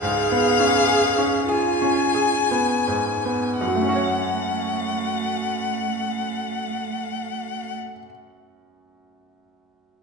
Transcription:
0.00 3.56 C#2 soft
0.00 0.47 G#2 soft
0.00 1.48 G#4 medium
0.00 1.50 F5 medium
0.32 0.76 B3 soft
0.60 1.06 C#4 soft
0.89 1.37 G#4 soft
1.18 1.68 C#4 soft
1.49 2.48 F4 medium
1.49 2.01 G#4 soft
1.49 3.60 G#5 medium
1.82 2.36 C#4 soft
2.15 2.72 G#4 soft
2.51 3.10 B3 soft
2.88 3.46 G#2 soft
3.25 3.61 B3 soft
3.60 7.76 F#2 soft
3.60 7.75 A3 soft
3.60 7.75 F#5 medium
3.68 7.83 F#3 soft
3.75 7.90 A3 soft
3.82 7.97 C#4 soft
3.89 8.04 F#4 soft
3.96 8.11 C#5 soft

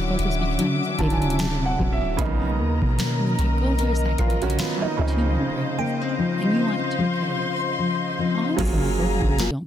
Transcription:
0.00 0.16 D1 loud
0.00 0.94 D3 medium
0.00 2.18 D3 medium
0.00 0.58 F#3 medium
0.00 0.94 F#3 medium
0.00 0.95 C#4 medium
0.00 1.79 C#4 medium
0.00 2.15 C#4 medium
0.00 0.96 E4 medium
0.00 1.78 E4 medium
0.00 0.83 E5 medium
0.00 2.15 E5 medium
0.00 2.15 F#5 medium
0.00 2.15 D6 medium
0.19 0.57 D1 loud
0.19 closed hi-hat medium
0.58 1.38 F#3 medium
0.58 closed hi-hat medium
0.98 1.75 D1 loud
0.98 2.18 D3 medium
0.98 2.19 F#3 medium
0.98 2.19 C#4 medium
0.98 2.19 E4 medium
0.98 1.11 A5 medium
0.98 kick medium
0.98 closed hi-hat soft
1.10 1.37 G#5 medium
1.10 closed hi-hat soft
1.22 closed hi-hat soft
1.30 closed hi-hat soft
1.38 1.78 F#3 medium
1.38 1.64 A5 medium
1.38 snare loud
1.38 closed hi-hat medium
1.66 1.90 F#5 medium
1.78 2.17 D1 loud
1.78 2.98 F#3 medium
1.78 2.58 C#4 medium
1.78 2.28 E4 medium
1.78 kick medium
1.93 2.17 E5 medium
2.17 2.60 B1 loud
2.17 4.94 C#3 medium
2.17 4.14 A#3 medium
2.17 4.15 B3 medium
2.17 4.96 A#4 medium
2.17 8.54 D#5 medium
2.17 4.96 A#5 medium
2.17 kick loud
2.17 closed hi-hat medium
2.21 4.16 D#4 medium
2.58 2.81 D#2 loud
2.58 2.98 A#3 medium
2.82 3.36 B2 loud
2.82 kick medium
2.98 3.78 D#3 medium
2.98 5.08 A#3 medium
2.98 6.04 C#4 medium
2.98 snare loud
2.98 closed hi-hat medium
3.39 4.15 B1 loud
3.39 closed hi-hat medium
3.78 4.58 D#3 medium
3.78 closed hi-hat medium
4.18 4.57 A#1 loud
4.18 4.41 F4 medium
4.18 4.41 A#4 medium
4.18 5.35 F5 medium
4.18 kick medium
4.18 closed hi-hat soft
4.30 closed hi-hat soft
4.42 4.58 C#4 medium
4.42 4.58 F#4 medium
4.42 closed hi-hat soft
4.50 closed hi-hat soft
4.58 5.41 D#3 medium
4.58 4.81 B3 medium
4.58 4.81 F4 medium
4.58 snare loud
4.58 closed hi-hat medium
4.82 5.20 A#3 soft
4.82 4.99 D#4 medium
4.97 5.37 C#2 loud
4.97 8.14 C#3 medium
4.97 5.37 C#3 medium
4.97 8.14 F3 medium
4.97 8.15 C4 medium
4.97 8.55 C5 medium
4.97 8.55 F5 medium
5.01 8.16 D#4 medium
5.38 8.58 C#3 medium
5.78 6.01 A#3 medium
5.78 7.63 G5 medium
6.01 6.17 C4 medium
6.18 6.98 F3 medium
6.18 8.18 C4 medium
6.18 8.19 D#4 medium
6.59 8.57 C6 medium
6.98 7.78 F3 medium
7.78 8.18 F3 medium
8.19 8.58 F3 medium
8.19 8.68 C4 medium
8.19 8.68 D#4 medium
8.57 9.19 F#1 loud
8.57 9.51 F#3 medium
8.57 9.51 A#3 medium
8.57 9.51 C#4 medium
8.57 9.51 F4 medium
8.57 9.51 G#4 medium
8.57 9.38 G#4 medium
8.57 9.51 F5 medium
8.57 9.51 G#5 medium
8.57 9.51 A#5 medium
8.57 kick loud
8.57 closed hi-hat medium
8.57 crash loud
8.61 9.51 G#4 medium
9.22 9.51 F#1 loud
9.22 kick loud
9.38 9.51 A#3 medium
9.38 9.51 F4 medium
9.38 9.51 G#4 medium
9.38 snare loud
9.38 closed hi-hat medium

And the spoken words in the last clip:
focus becomes baby one, baby one, baby one, baby one. And then if you go through a cycle and you have two embryos and you want two kids, odds are both embryos don't